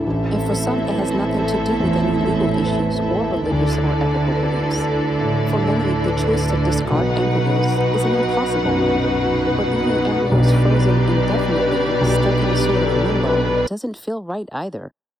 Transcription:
X:1
M:4/4
L:1/8
Q:1/4=70
K:Ador
V:1 name="Violin section"
[Ae]8 | [Ad]8 | [Bf]8 | [Bd]8 |]
V:2 name="Grand piano"
A,,, A B A E,, A B A | D,, A B A A,, A B A | B,,, B B B F,, B B B | B,,, B B B B,,, G A B |]
V:3 name="Viola section"
[CE]8 | [DE]8 | [^DF]8 | [DG]8 |]
V:4 name="Cello section" clef=bass
A,,8 | D,8 | B,,8 | B,,8 |]
V:5 name="Double bass section" clef=bass
A,,,8 | D,,8 | B,,,8 | B,,,8 |]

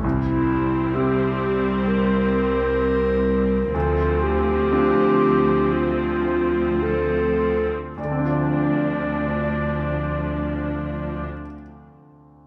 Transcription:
X:1
M:4/4
L:1/8
Q:1/4=58
K:Dm
V:1 name="Clarinet"
E2 G2 B4 | A G3 F2 A2 | d8 |]
V:2 name="Grand piano"
C,,2 [CEG]6 | D,,2 [CDF]6 | [D,,D,CDFd]8 |]
V:3 name="Viola section"
[G,C]8 | [F,C]8 | [F,D]8 |]
V:4 name="Cello section" clef=bass
C,,8 | D,,8 | D,,8 |]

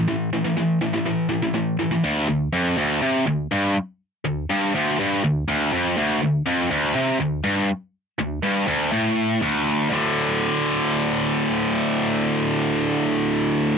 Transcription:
X:1
M:4/4
L:1/16
Q:1/4=122
K:Dm
V:1 name="Distorted electric guitar" clef=bass
[A,,E,]2 [A,,E,] [A,,E,] [A,,E,]2 [A,,E,] [A,,E,] [A,,E,]2 [A,,E,] [A,,E,] [A,,E,]2 [A,,E,] [A,,E,] | D,,2 D,,2 F,,2 D,,2 C,2 D,,2 G,,2 z2 | z2 D,,2 G,,2 D,,2 G,,2 D,,2 D,,2 F,,2 | D,,2 D,,2 F,,2 D,,2 C,2 D,,2 G,,2 z2 |
z2 D,,2 G,,2 D,,2 A,,4 D,,4 | [D,,A,,D,]16- | [D,,A,,D,]16 |]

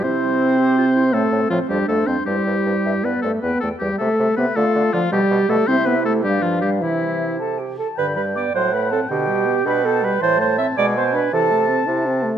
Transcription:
X:1
M:6/8
L:1/16
Q:3/8=107
K:C
V:1 name="Flute"
C12 | c2 c2 c2 c2 c2 c2 | c2 c2 c2 e2 d2 c2 | g2 g2 g2 e2 e2 e2 |
f2 f2 f2 d2 d2 d2 | e6 f6 | e6 a2 g2 a2 | [K:G] b2 b2 d'2 c'2 b2 a2 |
g6 b2 a2 b2 | c'2 c'2 e'2 d'2 c'2 b2 | a6 z6 |]
V:2 name="Clarinet"
E6 G2 F2 E2 | C6 D6 | E8- E z3 | z6 A6 |
F6 G6 | E6 D6 | E6 A2 G2 A2 | [K:G] B2 B2 d2 c2 B2 A2 |
G6 B2 A2 B2 | c2 c2 e2 d2 c2 B2 | A6 z6 |]
V:3 name="Oboe"
c12 | A4 F2 G2 A2 c2 | G8 B2 A2 | B2 A2 G2 A4 B2 |
A4 F2 G4 A2 | c2 B2 A2 G2 F2 G2 | E6 z6 | [K:G] g6 f6 |
g12 | a6 ^g6 | a12 |]
V:4 name="French horn"
C12 | A,4 F,2 G,2 A,2 C2 | G,8 B,2 A,2 | B,2 A,2 G,2 A,4 B,2 |
A,4 F,2 G,4 A,2 | C2 B,2 A,2 G,2 F,2 G,2 | E,6 z6 | [K:G] D,2 G,2 B,2 F,2 A,2 C2 |
D,2 G,2 B,2 D2 B,2 G,2 | E,2 A,2 C2 ^G,2 B,2 D2 | E,2 A,2 C2 E2 C2 A,2 |]
V:5 name="Bassoon" clef=bass
C,12 | A,,2 A,,2 A,,2 F,,2 F,,2 F,,2 | G,,2 G,,2 G,,2 G,,2 G,,2 G,,2 | E,,2 E,,2 E,,2 C,2 C,2 C,2 |
D,2 D,2 D,2 B,,2 B,,2 B,,2 | C,6 G,,6 | C,8- C,2 z2 | [K:G] G,,6 A,,6 |
B,,6 B,,6 | A,,6 B,,6 | C,6 C,6 |]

